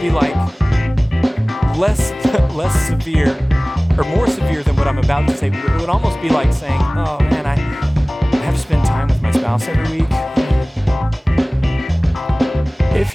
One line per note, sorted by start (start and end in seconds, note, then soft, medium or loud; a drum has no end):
0.10 0.20 A#3 soft
0.10 0.20 F4 medium
0.10 0.20 G4 medium
0.10 0.21 D5 medium
0.10 kick medium
0.21 0.42 A#3 loud
0.21 0.42 F4 loud
0.21 0.42 G4 loud
0.21 0.42 D5 medium
0.21 muted fingered electric bass stroke soft
0.21 snare loud
0.21 closed hi-hat loud
0.35 0.45 F2 medium
0.46 muted clean electric guitar stroke soft
0.46 snare soft
0.46 open hi-hat medium
0.61 0.71 G1 loud
0.61 0.72 A#3 medium
0.61 0.72 F4 soft
0.61 0.72 G4 medium
0.61 0.73 D5 medium
0.61 kick medium
0.72 1.07 A1 loud
0.72 0.91 C4 medium
0.72 0.87 E4 medium
0.72 0.87 G4 medium
0.72 0.86 C5 medium
0.72 kick loud
0.72 closed hi-hat medium
0.87 muted clean electric guitar stroke soft
0.97 muted clean electric guitar stroke soft
0.97 kick medium
0.97 closed hi-hat medium
1.11 1.21 E2 medium
1.11 1.21 C4 medium
1.11 1.21 E4 medium
1.11 1.22 G4 medium
1.11 1.23 D5 medium
1.22 muted clean electric guitar stroke soft
1.22 muted fingered electric bass stroke soft
1.22 snare loud
1.22 closed hi-hat medium
1.36 1.47 A2 medium
1.36 muted clean electric guitar stroke medium
1.48 1.62 C4 medium
1.48 1.62 E4 medium
1.48 1.62 G4 medium
1.48 1.61 D5 medium
1.48 snare soft
1.48 closed hi-hat medium
1.62 1.72 A1 medium
1.62 1.72 C4 medium
1.62 1.72 E4 medium
1.62 1.73 G4 medium
1.62 1.74 D5 medium
1.62 kick medium
1.73 muted clean electric guitar stroke soft
1.73 closed hi-hat medium
1.87 muted clean electric guitar stroke soft
1.87 kick medium
1.87 snare soft
1.87 closed hi-hat medium
1.98 2.13 C4 medium
1.98 2.12 E4 medium
1.98 2.12 G4 medium
1.98 2.12 C5 medium
1.98 kick medium
1.98 snare soft
1.98 closed hi-hat medium
2.13 2.23 C4 medium
2.13 2.23 E4 medium
2.13 2.24 G4 medium
2.13 2.24 C5 medium
2.24 2.43 C4 medium
2.24 2.43 E4 medium
2.24 2.44 G4 medium
2.24 2.44 C5 medium
2.24 muted fingered electric bass stroke soft
2.24 snare loud
2.24 closed hi-hat loud
2.38 2.48 C2 medium
2.38 kick loud
2.38 snare soft
2.49 muted clean electric guitar stroke soft
2.49 open hi-hat medium
2.63 2.73 G1 medium
2.63 2.73 C4 soft
2.63 2.73 E4 medium
2.63 2.73 G4 medium
2.63 2.74 C5 medium
2.63 snare soft
2.74 2.94 C4 medium
2.74 2.89 E4 loud
2.74 2.88 G4 medium
2.74 2.88 C5 medium
2.74 kick loud
2.74 closed hi-hat medium
2.89 2.99 A1 medium
2.89 muted clean electric guitar stroke medium
2.99 muted clean electric guitar stroke soft
2.99 closed hi-hat medium
3.14 3.24 E2 medium
3.14 3.24 C4 medium
3.14 3.24 E4 medium
3.14 3.24 G4 medium
3.14 3.26 D5 medium
3.14 kick medium
3.25 muted clean electric guitar stroke soft
3.25 muted fingered electric bass stroke soft
3.25 snare loud
3.25 closed hi-hat medium
3.39 3.63 C2 medium
3.39 muted clean electric guitar stroke soft
3.51 3.65 C4 medium
3.51 3.64 E4 medium
3.51 3.64 G4 medium
3.51 3.63 D5 medium
3.51 kick medium
3.51 open hi-hat medium
3.65 3.74 C4 medium
3.65 3.74 E4 medium
3.65 3.75 G4 medium
3.65 3.76 D5 medium
3.65 snare soft
3.76 3.99 E2 medium
3.76 muted clean electric guitar stroke medium
3.76 closed hi-hat medium
3.90 muted clean electric guitar stroke soft
3.90 kick medium
3.90 snare soft
4.01 4.15 C4 medium
4.01 4.15 E4 medium
4.01 4.15 G4 medium
4.01 4.14 C5 medium
4.01 closed hi-hat medium
4.15 4.25 C4 soft
4.15 4.25 E4 medium
4.15 4.25 G4 medium
4.15 4.26 C5 medium
4.15 kick medium
4.26 muted clean electric guitar stroke soft
4.26 muted fingered electric bass stroke soft
4.26 snare loud
4.26 closed hi-hat medium
4.41 4.51 D2 medium
4.41 4.51 C4 medium
4.41 4.51 E4 medium
4.41 4.52 G4 medium
4.41 4.52 C5 medium
4.52 muted clean electric guitar stroke soft
4.52 snare soft
4.52 open hi-hat medium
4.66 4.77 F1 loud
4.66 muted clean electric guitar stroke soft
4.66 kick medium
4.77 5.13 G1 loud
4.77 4.98 D4 medium
4.77 4.92 F4 medium
4.77 4.91 A#4 medium
4.77 4.91 D5 medium
4.77 kick loud
4.77 closed hi-hat medium
4.92 muted clean electric guitar stroke soft
5.02 muted clean electric guitar stroke soft
5.02 kick medium
5.02 closed hi-hat medium
5.17 5.27 D2 medium
5.17 5.26 D4 soft
5.17 5.27 F4 medium
5.17 5.27 A#4 medium
5.17 5.28 E5 medium
5.28 muted fingered electric bass stroke medium
5.28 snare loud
5.28 closed hi-hat medium
5.42 5.52 G2 loud
5.42 muted clean electric guitar stroke soft
5.52 5.68 D4 medium
5.52 5.67 F4 medium
5.52 5.67 A#4 medium
5.52 5.66 E5 medium
5.52 snare soft
5.52 open hi-hat soft
5.67 5.78 G1 medium
5.67 5.76 D4 soft
5.67 5.76 F4 medium
5.67 5.77 A#4 medium
5.67 5.78 E5 medium
5.67 kick medium
5.78 muted clean electric guitar stroke soft
5.78 closed hi-hat medium
5.92 muted clean electric guitar stroke soft
5.92 kick medium
5.92 snare soft
6.03 6.18 D4 medium
6.03 6.18 F4 medium
6.03 6.17 A#4 medium
6.03 6.17 D5 medium
6.03 kick medium
6.03 snare soft
6.03 closed hi-hat medium
6.18 6.28 D4 soft
6.18 6.28 F4 soft
6.18 6.29 A#4 medium
6.18 6.29 D5 medium
6.29 6.50 D4 medium
6.29 6.50 F4 medium
6.29 6.51 A#4 medium
6.29 6.51 D5 medium
6.29 muted fingered electric bass stroke soft
6.29 snare loud
6.29 closed hi-hat loud
6.44 6.54 A#1 medium
6.44 kick loud
6.44 snare soft
6.55 muted clean electric guitar stroke soft
6.55 open hi-hat medium
6.68 6.79 F1 loud
6.68 6.78 D4 medium
6.68 6.79 F4 medium
6.68 6.79 A#4 medium
6.68 6.80 D5 medium
6.68 snare soft
6.79 7.01 D4 medium
6.79 6.94 F4 medium
6.79 6.93 A#4 medium
6.79 6.93 D5 loud
6.79 kick loud
6.79 closed hi-hat medium
6.94 7.04 G1 medium
6.94 muted clean electric guitar stroke medium
7.05 muted clean electric guitar stroke soft
7.05 closed hi-hat medium
7.20 7.30 D2 medium
7.20 7.31 D4 soft
7.20 7.31 F4 soft
7.20 7.31 A#4 medium
7.20 7.32 E5 medium
7.20 kick loud
7.31 muted fingered electric bass stroke soft
7.31 snare loud
7.31 closed hi-hat medium
7.45 7.68 A#1 medium
7.45 muted clean electric guitar stroke soft
7.56 7.72 D4 medium
7.56 7.72 F4 medium
7.56 7.71 A#4 medium
7.56 7.71 E5 medium
7.56 kick medium
7.56 closed hi-hat medium
7.71 7.82 D4 medium
7.71 7.83 F4 medium
7.71 7.83 A#4 medium
7.71 7.84 E5 medium
7.71 snare soft
7.82 8.05 D2 medium
7.82 muted clean electric guitar stroke medium
7.82 closed hi-hat medium
7.96 muted clean electric guitar stroke soft
7.96 kick medium
7.96 snare soft
7.96 closed hi-hat medium
8.08 8.23 D4 medium
8.08 8.23 F4 medium
8.08 8.22 A#4 medium
8.08 8.22 D5 medium
8.08 closed hi-hat medium
8.22 8.32 D4 soft
8.22 8.33 F4 medium
8.22 8.33 A#4 medium
8.22 8.33 D5 medium
8.22 kick medium
8.32 8.54 D4 medium
8.32 8.54 F4 medium
8.32 8.54 A#4 medium
8.32 8.54 D5 medium
8.32 muted fingered electric bass stroke soft
8.32 snare loud
8.32 closed hi-hat loud
8.48 8.58 C2 medium
8.58 muted clean electric guitar stroke soft
8.58 snare soft
8.58 open hi-hat medium
8.72 8.83 G1 medium
8.72 8.84 D4 soft
8.72 8.84 F4 medium
8.72 8.84 A#4 medium
8.72 8.85 D5 medium
8.72 kick loud
8.84 9.19 A1 loud
8.84 9.03 C4 medium
8.84 8.98 E4 medium
8.84 8.98 G4 medium
8.84 8.97 C5 medium
8.84 kick loud
8.84 closed hi-hat medium
8.98 muted clean electric guitar stroke medium
9.09 muted clean electric guitar stroke soft
9.09 kick loud
9.09 closed hi-hat medium
9.22 9.33 E2 medium
9.22 9.35 C4 medium
9.22 9.34 E4 medium
9.22 9.35 G4 medium
9.22 9.36 D5 medium
9.34 muted fingered electric bass stroke soft
9.34 muted clean electric guitar stroke soft
9.34 snare loud
9.34 closed hi-hat medium
9.47 9.58 A2 loud
9.47 muted clean electric guitar stroke soft
9.60 9.76 C4 medium
9.60 9.75 E4 medium
9.60 9.74 G4 medium
9.60 9.74 D5 medium
9.60 snare soft
9.60 closed hi-hat medium
9.74 9.84 A1 medium
9.74 9.87 C4 medium
9.74 9.87 E4 medium
9.74 9.87 G4 medium
9.74 9.88 D5 medium
9.74 kick medium
9.85 muted clean electric guitar stroke soft
9.85 closed hi-hat medium
9.99 muted clean electric guitar stroke soft
9.99 kick medium
9.99 snare soft
10.11 10.26 C4 medium
10.11 10.26 E4 medium
10.11 10.26 G4 medium
10.11 10.25 C5 medium
10.11 kick medium
10.11 snare soft
10.11 closed hi-hat medium
10.26 10.36 C4 soft
10.26 10.36 E4 medium
10.26 10.37 G4 medium
10.26 10.37 C5 medium
10.36 10.61 C4 medium
10.36 10.61 E4 medium
10.36 10.61 G4 loud
10.36 10.61 C5 loud
10.36 muted fingered electric bass stroke soft
10.36 snare loud
10.36 closed hi-hat medium
10.50 10.61 C2 medium
10.50 kick loud
10.50 snare soft
10.62 muted clean electric guitar stroke soft
10.62 open hi-hat medium
10.76 10.86 G1 loud
10.76 muted clean electric guitar stroke medium
10.76 snare soft
10.76 closed hi-hat soft
10.87 11.07 C4 medium
10.87 11.02 E4 medium
10.87 11.02 G4 medium
10.87 11.02 C5 medium
10.87 kick loud
10.87 closed hi-hat medium
11.01 11.11 A1 medium
11.01 muted clean electric guitar stroke soft
11.12 muted clean electric guitar stroke soft
11.12 closed hi-hat loud
11.27 11.37 E2 medium
11.27 11.37 C4 soft
11.27 11.38 E4 medium
11.27 11.38 G4 medium
11.27 11.39 D5 medium
11.27 kick medium
11.38 muted fingered electric bass stroke soft
11.38 muted clean electric guitar stroke soft
11.38 snare loud
11.38 closed hi-hat medium
11.52 11.75 C2 medium
11.52 muted clean electric guitar stroke medium
11.63 11.78 C4 medium
11.63 11.77 E4 medium
11.63 11.77 G4 medium
11.63 11.76 D5 medium
11.63 kick medium
11.63 closed hi-hat medium
11.78 11.87 C4 medium
11.78 11.88 E4 medium
11.78 11.88 G4 medium
11.78 11.89 D5 medium
11.78 snare soft
11.88 12.12 E2 medium
11.88 muted clean electric guitar stroke soft
11.88 closed hi-hat medium
12.03 muted clean electric guitar stroke soft
12.03 kick medium
12.03 snare soft
12.03 closed hi-hat medium
12.15 12.29 C4 medium
12.15 12.29 E4 medium
12.15 12.28 G4 medium
12.15 12.28 C5 medium
12.15 closed hi-hat medium
12.29 12.38 C4 soft
12.29 12.38 E4 soft
12.29 12.39 G4 medium
12.29 12.39 C5 medium
12.29 kick medium
12.39 12.59 C4 medium
12.39 12.59 E4 medium
12.39 12.59 G4 medium
12.39 12.59 C5 medium
12.39 muted fingered electric bass stroke soft
12.39 snare loud
12.39 closed hi-hat medium
12.55 12.65 D2 medium
12.66 muted clean electric guitar stroke soft
12.66 snare soft
12.66 open hi-hat medium
12.79 12.90 F1 loud
12.79 12.93 C4 soft
12.79 12.93 E4 medium
12.79 12.93 G4 medium
12.79 12.93 C5 medium
12.79 kick loud
12.91 13.10 G1 medium
12.91 kick loud
12.91 crash medium